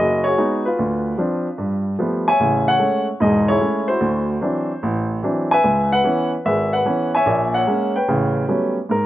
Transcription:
Already playing: F#1 D#5
0.00 F#4 G#4
0.24 F#4 G#4 C#5
0.38 G#3 B3 D#4
0.65 F4 B4
0.79 D2
1.18 F3 C4 D4
1.58 G2
1.99 F3 G3 A3 B3
2.28 C#5 E5 G#5
2.40 A1 C#3
2.68 C#5 F#5
2.79 G#3 A3 C#4
3.20 E1 G#2 G#4 D#5
3.48 E4 G#4 C#5
3.60 G#3 A3 C#4
3.88 E4 F#4 C5
4.01 D2
4.41 E3 F#3 C4 D4
4.83 A1
5.23 E3 F#3 C4 D4
5.51 B4 E5 G#5
5.64 C#2
5.92 B4 F#5
6.04 E3 B3 C#4
6.45 G#1 G#4 B4 E5
6.73 B4 F#5
6.85 E3 B3 C#4
7.15 C#5 E5 G#5
7.26 A#1 A#2
7.54 C#5 F#5
7.67 G#3 A#3 C#4
7.96 B4 C#5 G5
8.08 A1 C#3
8.48 F#3 G3 A3 B3 C#4
8.89 G#2 A#4

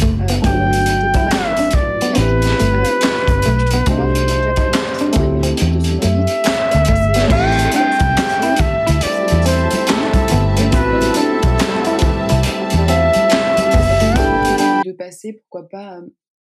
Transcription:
Already playing: A3 C4 E4 G4
0.02 F#1 A3, kick
0.28 B3, closed hi-hat
0.42 G1 A3 B3 D4 G5, kick, closed hi-hat
0.47 F#3 G4
0.73 closed hi-hat
0.86 closed hi-hat
0.90 muted clean electric guitar stroke
1.14 E4, kick, closed hi-hat
1.31 E5, snare, clap, closed hi-hat
1.57 D4, closed hi-hat
1.71 kick, closed hi-hat
1.75 D5, muted clean electric guitar stroke
2.01 B3, closed hi-hat
2.13 B3 C4 E4, closed hi-hat
2.17 A1 G4 B4
2.42 snare, closed hi-hat
2.59 G1 A3, closed hi-hat
2.85 closed hi-hat
3.01 muted clean electric guitar stroke, snare, clap, closed hi-hat
3.28 G1, kick, closed hi-hat
3.42 A3, closed hi-hat
3.46 B1
3.71 B3, closed hi-hat
3.86 C2 A3 C4 D4 D#4 F#4 C5, kick, closed hi-hat
3.95 G4
4.15 closed hi-hat
4.28 muted clean electric guitar stroke, closed hi-hat
4.56 D#4, kick, closed hi-hat
4.73 snare, clap, closed hi-hat
4.99 D4, closed hi-hat
5.12 A3 C4, muted clean electric guitar stroke, kick, closed hi-hat
5.17 D2 E4 G4
5.43 C4, closed hi-hat
5.57 closed hi-hat
5.62 E2
5.84 closed hi-hat
6.02 F#2 A3 E5, closed hi-hat
6.27 closed hi-hat
6.44 muted clean electric guitar stroke, snare, clap, closed hi-hat
6.71 D2, closed hi-hat
6.85 A3, kick, closed hi-hat
6.90 G1
7.14 B3, snare, closed hi-hat
7.27 G3 A3 C4 E4 E5 A5, kick, crash
7.31 A1 G4 G5
7.58 closed hi-hat, muted conga
7.72 D4, closed hi-hat
7.76 G5
8.00 C2, kick, closed hi-hat, high conga
8.17 snare, clap, closed hi-hat, high conga
8.42 E4, closed hi-hat
8.56 muted clean electric guitar stroke, kick, closed hi-hat, low conga
8.60 E5, muted fingered electric bass stroke
8.86 D2 E4, closed hi-hat
9.01 A3 C4 E4 D5, closed hi-hat, muted conga
9.28 E2, closed hi-hat
9.45 C4 C5, closed hi-hat
9.71 closed hi-hat, high conga
9.87 A4, muted clean electric guitar stroke, snare, clap, closed hi-hat, muted conga
10.13 kick, closed hi-hat, muted conga, high conga
10.28 B3, closed hi-hat, low conga
10.33 G1
10.57 A3, closed hi-hat
10.71 A1 B3 C4 E4 B4, kick, closed hi-hat
10.77 F#4
11.01 closed hi-hat, muted conga
11.14 D4 A4, closed hi-hat
11.43 B1, kick, closed hi-hat, high conga
11.59 snare, clap, closed hi-hat, muted conga, high conga
11.85 E4, closed hi-hat, muted conga
11.99 kick, closed hi-hat, low conga
12.03 muted clean electric guitar stroke, muted fingered electric bass stroke
12.29 C2 E4, closed hi-hat
12.43 closed hi-hat
12.70 E2, closed hi-hat, muted conga
12.88 C4 E5, closed hi-hat
13.13 closed hi-hat, high conga
13.30 muted clean electric guitar stroke, snare, clap, closed hi-hat
13.57 closed hi-hat, muted conga, high conga
13.71 B3, kick, open hi-hat, low conga
13.76 F#1
14.00 A3, closed hi-hat
14.14 G1 B3 D4 E4 G4 G5 B5, kick, closed hi-hat, muted conga
14.19 A4
14.43 closed hi-hat, muted conga
14.58 D4 G5, closed hi-hat

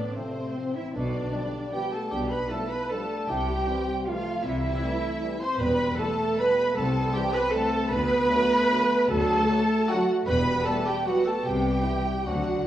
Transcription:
Already playing: D3 B3 D4 D5
0.16 C3 F3 A3 C4 C5
0.57 F3 C4
0.76 E3 E4 E5
0.94 B1 B2 D3 B3 D4 D5
1.33 F3 G3
1.73 F3 G3 B3 G4 G5
1.92 A3 A4 A5
2.11 B1 B2 G3 D4 G4 G5
2.30 B3 B4 B5
2.49 F3 G3 A3 E4 A4 A5
2.70 B3 B4 B5
2.90 F3 G3 A3 D4 A4 A5
3.28 C2 C3 G3 E4 G4 G5
3.68 E3 G3 C4
4.06 E3 F3 G3 A3 F4 F5
4.44 C2 C3 E3 G3 E4 E5
4.82 E3 G3 A3
5.23 E3 G3
5.40 C4 C5 C6
5.59 E1 E2 G3 B3 B4 B5
5.98 E3 G3 A3 A4 A5
6.37 E3 G3 B3 B4 B5
6.75 C2 A3 C4 A4 A5
7.13 E3 G3 G4 G5
7.33 B3 B4 B5
7.53 E3 G3 A3 A4 A5
7.91 D2 B3 B4 B5
8.30 D3 F#3 A3
8.71 D3 F#3
9.09 D2 F#3 A3 A4 A5
9.48 D3 F#3 A3
9.88 D3 F#3 F#4 F#5
10.26 E1 E2 G3 B3 B4 B5
10.65 E3 G3 A3 A4 A5
10.86 G3 G4 G5
11.07 E3 F#3 G3 B3 F#4 F#5
11.25 A3 A4 A5
11.39 A4
11.45 C2 C3 G3 G4 G5
11.84 E3 G3 E4
12.26 D2 D3 F#3 C4 D4 F#4 F#5

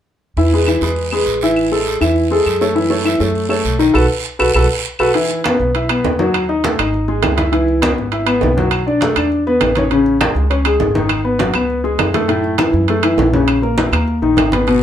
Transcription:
0.37 E2 E3 E4 E5, long guiro
0.53 G#3 G#4 B4
0.67 E3 E4 E5, short guiro, claves
0.81 E2 G#3 G#4 B4, short guiro
0.96 long guiro
1.11 G#3 G#4 B4, claves
1.26 A1, short guiro
1.41 E3 E4 E5, short guiro
1.56 long guiro, claves
1.72 G#3 G#4 A4
1.86 short guiro
2.01 E2 E3 E4 E5, short guiro, claves
2.16 long guiro
2.31 G#3 G#4 A4
2.46 F#2, short guiro, claves
2.61 A3 A4 C#5, short guiro
2.75 E3 E4 E5, long guiro
2.90 A3 A4 C#5
3.05 E3 E4 E5, short guiro, claves
3.20 F#2 A3 A4 C#5, short guiro
3.35 long guiro
3.49 A3 A4 C#5, claves
3.65 B1, short guiro
3.79 D#3 D#4 D#5, short guiro
3.94 B1 F#4 A4 B4, long guiro, claves
4.39 B1 F#4 A4 B4, long guiro, claves
4.54 B1 F#4 A4 B4, long guiro, claves
4.99 B1 F#4 A4 B4, long guiro, claves
5.14 E3 E4, high conga, high timbale
5.30 high conga
5.44 B3 B4, high conga, high timbale, low timbale, claves
5.60 B1, high conga
5.75 E4 E5, high conga, high timbale
5.89 B3 B4, high conga, high timbale, claves
6.04 D#2, high conga, low timbale
6.19 F#3 F#4, high conga
6.34 high conga, high timbale, claves
6.49 D#4 D#5, high conga
6.64 A3 A4, high conga, high timbale, low timbale
6.79 G#1 D#4 D#5, high conga, high timbale, claves
6.94 high conga
7.08 G#3 G#4, high conga
7.23 C#2, high conga, high timbale, low timbale, claves
7.36 E4 E5, high conga, high timbale
7.52 E3 E4, high conga, high timbale
7.68 high conga
7.81 B3 B4, high conga, high timbale, low timbale, claves
7.98 G#1, high conga
8.12 E4 E5, high conga, high timbale
8.26 B3 B4, high conga, high timbale, claves
8.41 B1, high conga, low timbale
8.57 F#3 F#4, high conga
8.71 high conga, high timbale, claves
8.87 D4 D5, high conga
9.01 A3 A4, high conga, high timbale, low timbale
9.16 E2 D4 D5, high conga, high timbale, claves
9.32 high conga
9.47 B3 B4, high conga
9.61 A1, high conga, high timbale, low timbale, claves
9.75 C#4 C#5, high conga, high timbale
9.91 C#3 C#4, high conga, high timbale
10.06 high conga
10.21 G#3 G#4, high conga, high timbale, low timbale, claves
10.35 C#2, high conga
10.50 C#4 C#5, high conga, high timbale
10.65 G#3 G#4, high conga, high timbale, claves
10.80 G#1, high conga, low timbale
10.95 D#3 D#4, high conga
11.09 high conga, high timbale, claves
11.24 B3 B4, high conga
11.39 F#3 F#4, high conga, high timbale, low timbale
11.54 C#2 B3 B4, high conga, high timbale, claves
11.70 high conga
11.84 G#3 G#4, high conga
11.98 F#2, high conga, high timbale, low timbale, claves
12.14 A3 A4, high conga, high timbale
12.28 A2 A3, high conga, high timbale
12.44 high conga
12.58 E3 E4, high conga, high timbale, low timbale, claves
12.73 F#2, high conga
12.88 A3 A4, high conga, high timbale
13.03 E3 E4, high conga, high timbale, claves
13.17 A#1, high conga, low timbale
13.33 C#3 C#4, high conga
13.48 high conga, high timbale, claves
13.62 A#3 A#4, high conga
13.78 E3 E4, high conga, high timbale, low timbale
13.92 D#2 A#3 A#4, high conga, high timbale, claves
14.08 high conga
14.22 A#1 D#3 D#4, high conga
14.36 G#1, high conga, high timbale, low timbale, claves
14.52 B3 B4, high conga, high timbale
14.67 B2 B3, high conga, high timbale, long guiro

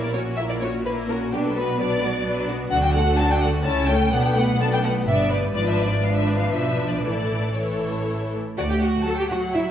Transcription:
Already playing: A#1 A#2 A#3 E4 A#4
0.02 D5
0.13 C#4 F#4 C#5
0.37 A#3 E4 A#4 E5
0.49 D5
0.62 C#4 F#4 C#5
0.85 A#3 E4 A#4 B4
1.09 C#4 F#4 A#4
1.32 B1 B2 F#3 D4 G4 B4
1.44 A4
1.55 B3 F#4 B4
1.80 F#3 D4 B4 D5
2.03 B3 F#4
2.26 F#3 D4 B4
2.49 B3 F#4
2.71 D2 D3 F#3 D4 F#4 F#5
2.84 G5
2.94 A3 F#4 A4 F#5
3.17 F#3 D4 F#4 A5
3.31 G5
3.40 A3 F#4 A4 F#5
3.64 C#2 C#3 C#4 E4 C#5 A5
3.88 A3 C#4 A4 G5
4.12 B1 B2 B3 D4 A4 F#5
4.25 G5
4.37 A3 B3 B4 F#5
4.60 B3 D4 A4 A5
4.73 G5
4.84 A3 B3 B4 F#5
5.07 G1 G2 B3 D4 D5 E5
5.31 G3 B3 B4 D5
5.55 G#1 G#2 F3 D4 B4 D5
5.69 E5
5.80 D5
6.04 F3 D4 B4 F5
6.16 E5
6.28 D5
6.36 F5
6.52 B1 B2 E5
6.88 D5
7.04 A1 A2 E3 E4 A4 D5
7.56 E3 E4 A4 C#5
8.57 D2 A3 F#4 D5 F#5
8.70 G4 G5
8.81 F#4 F#5
9.04 F#3 A4 A5
9.17 G4 G5
9.29 F#4 F#5
9.53 E4 E5

